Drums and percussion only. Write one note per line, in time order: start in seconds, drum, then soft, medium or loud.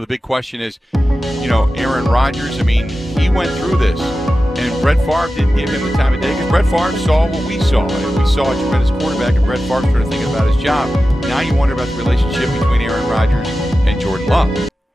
0.95 kick loud
1.23 open hi-hat medium
1.50 kick loud
1.78 open hi-hat medium
2.06 kick loud
2.34 open hi-hat medium
2.61 kick loud
2.89 open hi-hat medium
3.17 kick loud
3.45 open hi-hat loud
3.72 kick loud
4.00 open hi-hat medium
4.28 kick loud
4.56 open hi-hat loud
4.83 kick loud
5.11 open hi-hat medium
5.39 kick loud
5.67 open hi-hat loud
5.95 kick loud
6.22 open hi-hat medium
6.50 kick loud
6.78 open hi-hat loud
7.06 kick loud
7.34 open hi-hat medium
7.61 kick loud
7.89 open hi-hat medium
8.17 kick loud
8.45 open hi-hat medium
8.72 kick loud
9.00 open hi-hat medium
9.28 kick loud
9.56 open hi-hat medium
9.83 kick loud
9.98 high conga medium
10.12 open hi-hat medium
10.27 low conga medium
10.39 kick loud
10.67 open hi-hat medium
10.95 kick loud
11.10 low conga medium
11.23 open hi-hat medium
11.50 kick loud
11.78 open hi-hat medium
12.06 kick loud
12.21 high conga medium
12.34 open hi-hat medium
12.48 low conga medium
12.62 kick loud
12.89 open hi-hat medium
13.17 kick loud
13.32 low conga medium
13.45 open hi-hat medium
13.59 high conga medium
13.73 kick loud
13.87 high conga medium
14.00 open hi-hat medium
14.15 high conga medium
14.28 kick loud
14.43 high conga medium
14.56 open hi-hat medium